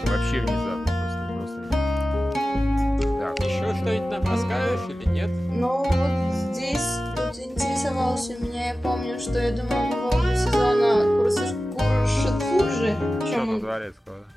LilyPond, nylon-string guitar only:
\new Staff \with { instrumentName = "Nylon-string guitar" } { \time 2/4 \key bes \minor \tempo 4 = 72 bes8 bes8 bes8 bes8 | des'8 aes'8 des'8 aes'8 | ges8 ges8 ges8 ges8 | f8 c'8 f8 f8 |
bes8 bes8 bes8 bes8 | \key ees \minor ees8 <des' ees' ges'>8 bes8 <des' ees' ges'>8 | b,8 <b cis' dis'>8 fis8 <b cis' dis'>8 | aes8 <des' ees' aes'>8 ees8 <des' ees' aes'>8 | }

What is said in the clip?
Вообще внезапно, просто, просто внезапно. Так. Еще что-нибудь нам расскажешь или нет? Ну, вот здесь тут интересовался меня, я помню, что я думаю по поводу сезона Куршицуджи. Что-то дворецкого.